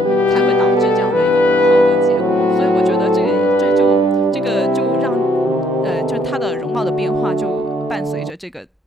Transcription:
0, 0, Header, 1, 5, 480
1, 0, Start_track
1, 0, Tempo, 712589
1, 39, Time_signature, 6, 3, 24, 8
1, 2439, Tempo, 734394
1, 3399, Tempo, 777202
1, 4359, Tempo, 817439
1, 5332, End_track
2, 0, Start_track
2, 0, Title_t, "French horn"
2, 0, Program_c, 0, 60
2, 33, Note_on_c, 0, 67, 120
2, 509, Note_off_c, 0, 67, 0
2, 520, Note_on_c, 0, 69, 121
2, 757, Note_on_c, 0, 71, 127
2, 767, Note_off_c, 0, 69, 0
2, 1472, Note_off_c, 0, 71, 0
2, 1476, Note_on_c, 0, 66, 110
2, 1956, Note_on_c, 0, 69, 118
2, 1966, Note_off_c, 0, 66, 0
2, 2193, Note_on_c, 0, 71, 112
2, 2203, Note_off_c, 0, 69, 0
2, 2723, Note_off_c, 0, 71, 0
2, 2898, Note_on_c, 0, 64, 97
2, 3392, Note_on_c, 0, 66, 95
2, 3402, Note_off_c, 0, 64, 0
2, 3630, Note_on_c, 0, 67, 90
2, 3639, Note_off_c, 0, 66, 0
2, 3862, Note_on_c, 0, 69, 91
2, 3871, Note_off_c, 0, 67, 0
2, 4098, Note_on_c, 0, 67, 83
2, 4107, Note_off_c, 0, 69, 0
2, 4349, Note_on_c, 0, 66, 85
2, 4358, Note_off_c, 0, 67, 0
2, 5078, Note_off_c, 0, 66, 0
2, 5332, End_track
3, 0, Start_track
3, 0, Title_t, "French horn"
3, 0, Program_c, 1, 60
3, 36, Note_on_c, 1, 59, 94
3, 730, Note_off_c, 1, 59, 0
3, 753, Note_on_c, 1, 59, 86
3, 1477, Note_on_c, 1, 60, 81
3, 1487, Note_off_c, 1, 59, 0
3, 2192, Note_on_c, 1, 62, 86
3, 2202, Note_off_c, 1, 60, 0
3, 2895, Note_off_c, 1, 62, 0
3, 2899, Note_on_c, 1, 60, 84
3, 3533, Note_off_c, 1, 60, 0
3, 3637, Note_on_c, 1, 60, 77
3, 3980, Note_on_c, 1, 59, 66
3, 3989, Note_off_c, 1, 60, 0
3, 4355, Note_off_c, 1, 59, 0
3, 4358, Note_on_c, 1, 57, 71
3, 5332, Note_off_c, 1, 57, 0
3, 5332, End_track
4, 0, Start_track
4, 0, Title_t, "French horn"
4, 0, Program_c, 2, 60
4, 36, Note_on_c, 2, 55, 77
4, 763, Note_on_c, 2, 52, 80
4, 773, Note_off_c, 2, 55, 0
4, 1489, Note_on_c, 2, 54, 78
4, 1499, Note_off_c, 2, 52, 0
4, 2210, Note_on_c, 2, 55, 76
4, 2220, Note_off_c, 2, 54, 0
4, 2907, Note_off_c, 2, 55, 0
4, 2911, Note_on_c, 2, 55, 70
4, 3271, Note_on_c, 2, 52, 71
4, 3280, Note_off_c, 2, 55, 0
4, 3626, Note_on_c, 2, 51, 72
4, 3635, Note_off_c, 2, 52, 0
4, 4244, Note_off_c, 2, 51, 0
4, 4349, Note_on_c, 2, 50, 65
4, 5017, Note_off_c, 2, 50, 0
4, 5079, Note_on_c, 2, 50, 63
4, 5311, Note_on_c, 2, 52, 68
4, 5320, Note_off_c, 2, 50, 0
4, 5332, Note_off_c, 2, 52, 0
4, 5332, End_track
5, 0, Start_track
5, 0, Title_t, "French horn"
5, 0, Program_c, 3, 60
5, 41, Note_on_c, 3, 47, 81
5, 732, Note_off_c, 3, 47, 0
5, 755, Note_on_c, 3, 43, 94
5, 1477, Note_on_c, 3, 45, 84
5, 1487, Note_off_c, 3, 43, 0
5, 2196, Note_on_c, 3, 43, 96
5, 2206, Note_off_c, 3, 45, 0
5, 2898, Note_off_c, 3, 43, 0
5, 2902, Note_on_c, 3, 48, 77
5, 4250, Note_off_c, 3, 48, 0
5, 4355, Note_on_c, 3, 50, 70
5, 5332, Note_off_c, 3, 50, 0
5, 5332, End_track
0, 0, End_of_file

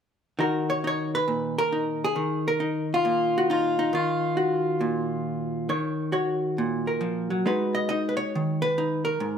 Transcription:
0, 0, Header, 1, 2, 480
1, 0, Start_track
1, 0, Key_signature, -6, "minor"
1, 0, Tempo, 441501
1, 411, Time_signature, 4, 2, 24, 8
1, 10189, End_track
2, 0, Start_track
2, 0, Title_t, "Hollow-body jazz guitar"
2, 0, Program_c, 0, 26
2, 420, Note_on_c, 0, 51, 65
2, 430, Note_on_c, 0, 63, 45
2, 437, Note_on_c, 0, 66, 38
2, 440, Note_on_c, 0, 70, 69
2, 738, Note_off_c, 0, 70, 0
2, 758, Note_on_c, 0, 73, 86
2, 907, Note_off_c, 0, 73, 0
2, 909, Note_off_c, 0, 63, 0
2, 914, Note_on_c, 0, 63, 57
2, 950, Note_on_c, 0, 73, 95
2, 1236, Note_off_c, 0, 73, 0
2, 1249, Note_on_c, 0, 71, 94
2, 1388, Note_on_c, 0, 46, 62
2, 1708, Note_off_c, 0, 71, 0
2, 1723, Note_on_c, 0, 70, 95
2, 1871, Note_off_c, 0, 63, 0
2, 1875, Note_on_c, 0, 63, 58
2, 2219, Note_off_c, 0, 66, 0
2, 2223, Note_on_c, 0, 68, 88
2, 2320, Note_off_c, 0, 46, 0
2, 2340, Note_off_c, 0, 51, 0
2, 2345, Note_on_c, 0, 51, 68
2, 2665, Note_off_c, 0, 70, 0
2, 2675, Note_off_c, 0, 68, 0
2, 2693, Note_on_c, 0, 70, 94
2, 2823, Note_off_c, 0, 63, 0
2, 2827, Note_on_c, 0, 63, 54
2, 3196, Note_on_c, 0, 65, 84
2, 3315, Note_on_c, 0, 46, 63
2, 3630, Note_off_c, 0, 70, 0
2, 3667, Note_off_c, 0, 63, 0
2, 3672, Note_on_c, 0, 66, 81
2, 3799, Note_off_c, 0, 66, 0
2, 3802, Note_off_c, 0, 65, 0
2, 3803, Note_on_c, 0, 63, 62
2, 3815, Note_on_c, 0, 65, 80
2, 4115, Note_off_c, 0, 63, 0
2, 4119, Note_on_c, 0, 63, 76
2, 4263, Note_off_c, 0, 46, 0
2, 4267, Note_off_c, 0, 51, 0
2, 4271, Note_on_c, 0, 51, 66
2, 4273, Note_off_c, 0, 65, 0
2, 4292, Note_on_c, 0, 65, 78
2, 4745, Note_off_c, 0, 63, 0
2, 4749, Note_on_c, 0, 66, 61
2, 5225, Note_on_c, 0, 46, 60
2, 6175, Note_off_c, 0, 51, 0
2, 6177, Note_off_c, 0, 46, 0
2, 6188, Note_on_c, 0, 51, 65
2, 6189, Note_off_c, 0, 65, 0
2, 6193, Note_on_c, 0, 73, 60
2, 6651, Note_off_c, 0, 73, 0
2, 6653, Note_off_c, 0, 66, 0
2, 6657, Note_on_c, 0, 66, 56
2, 6664, Note_on_c, 0, 73, 60
2, 7157, Note_on_c, 0, 46, 61
2, 7473, Note_on_c, 0, 70, 56
2, 7613, Note_off_c, 0, 51, 0
2, 7618, Note_on_c, 0, 53, 55
2, 7930, Note_off_c, 0, 53, 0
2, 7941, Note_on_c, 0, 54, 55
2, 8077, Note_off_c, 0, 73, 0
2, 8097, Note_off_c, 0, 54, 0
2, 8102, Note_off_c, 0, 46, 0
2, 8106, Note_on_c, 0, 56, 64
2, 8113, Note_on_c, 0, 63, 44
2, 8115, Note_off_c, 0, 70, 0
2, 8116, Note_off_c, 0, 66, 0
2, 8119, Note_on_c, 0, 71, 76
2, 8121, Note_on_c, 0, 66, 44
2, 8421, Note_on_c, 0, 75, 90
2, 8563, Note_off_c, 0, 75, 0
2, 8576, Note_on_c, 0, 75, 90
2, 8586, Note_off_c, 0, 63, 0
2, 8591, Note_on_c, 0, 63, 58
2, 8780, Note_off_c, 0, 71, 0
2, 8793, Note_on_c, 0, 71, 67
2, 8875, Note_off_c, 0, 71, 0
2, 8880, Note_on_c, 0, 73, 92
2, 9083, Note_on_c, 0, 51, 65
2, 9269, Note_off_c, 0, 75, 0
2, 9363, Note_off_c, 0, 73, 0
2, 9371, Note_on_c, 0, 71, 99
2, 9540, Note_off_c, 0, 63, 0
2, 9545, Note_on_c, 0, 63, 64
2, 9832, Note_off_c, 0, 71, 0
2, 9836, Note_on_c, 0, 70, 85
2, 10001, Note_off_c, 0, 51, 0
2, 10001, Note_off_c, 0, 56, 0
2, 10006, Note_on_c, 0, 44, 68
2, 10038, Note_off_c, 0, 66, 0
2, 10189, Note_off_c, 0, 44, 0
2, 10189, Note_off_c, 0, 63, 0
2, 10189, Note_off_c, 0, 70, 0
2, 10189, End_track
0, 0, End_of_file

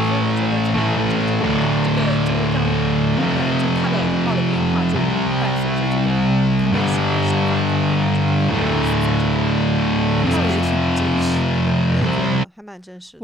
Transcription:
0, 0, Header, 1, 2, 480
1, 0, Start_track
1, 0, Tempo, 500000
1, 11950, End_track
2, 0, Start_track
2, 0, Title_t, "Distorted electric guitar"
2, 0, Program_c, 0, 30
2, 0, Note_on_c, 0, 45, 86
2, 0, Note_on_c, 0, 52, 83
2, 0, Note_on_c, 0, 57, 99
2, 694, Note_off_c, 0, 45, 0
2, 701, Note_off_c, 0, 57, 0
2, 702, Note_off_c, 0, 52, 0
2, 713, Note_on_c, 0, 57, 80
2, 729, Note_on_c, 0, 52, 74
2, 741, Note_on_c, 0, 45, 69
2, 911, Note_off_c, 0, 57, 0
2, 915, Note_off_c, 0, 45, 0
2, 919, Note_off_c, 0, 52, 0
2, 926, Note_on_c, 0, 45, 79
2, 938, Note_on_c, 0, 52, 71
2, 952, Note_on_c, 0, 57, 76
2, 1337, Note_off_c, 0, 45, 0
2, 1343, Note_off_c, 0, 52, 0
2, 1350, Note_off_c, 0, 57, 0
2, 1358, Note_on_c, 0, 38, 80
2, 1370, Note_on_c, 0, 45, 84
2, 1383, Note_on_c, 0, 50, 99
2, 3043, Note_off_c, 0, 38, 0
2, 3047, Note_on_c, 0, 41, 87
2, 3050, Note_off_c, 0, 45, 0
2, 3056, Note_off_c, 0, 50, 0
2, 3062, Note_on_c, 0, 48, 89
2, 3075, Note_on_c, 0, 53, 88
2, 4739, Note_off_c, 0, 41, 0
2, 4740, Note_off_c, 0, 48, 0
2, 4752, Note_on_c, 0, 48, 81
2, 4753, Note_off_c, 0, 53, 0
2, 4764, Note_on_c, 0, 55, 87
2, 4773, Note_on_c, 0, 60, 92
2, 6441, Note_off_c, 0, 48, 0
2, 6447, Note_off_c, 0, 55, 0
2, 6452, Note_off_c, 0, 60, 0
2, 6457, Note_on_c, 0, 43, 90
2, 6474, Note_on_c, 0, 50, 80
2, 6484, Note_on_c, 0, 55, 89
2, 8142, Note_off_c, 0, 43, 0
2, 8151, Note_off_c, 0, 50, 0
2, 8156, Note_off_c, 0, 55, 0
2, 8158, Note_on_c, 0, 38, 83
2, 8169, Note_on_c, 0, 45, 88
2, 8186, Note_on_c, 0, 50, 90
2, 9826, Note_off_c, 0, 38, 0
2, 9829, Note_on_c, 0, 41, 93
2, 9839, Note_off_c, 0, 45, 0
2, 9843, Note_on_c, 0, 48, 87
2, 9854, Note_off_c, 0, 50, 0
2, 9858, Note_on_c, 0, 53, 93
2, 11524, Note_off_c, 0, 41, 0
2, 11531, Note_off_c, 0, 48, 0
2, 11539, Note_off_c, 0, 53, 0
2, 11542, Note_on_c, 0, 48, 85
2, 11561, Note_on_c, 0, 55, 97
2, 11577, Note_on_c, 0, 60, 97
2, 11950, Note_off_c, 0, 48, 0
2, 11950, Note_off_c, 0, 55, 0
2, 11950, Note_off_c, 0, 60, 0
2, 11950, End_track
0, 0, End_of_file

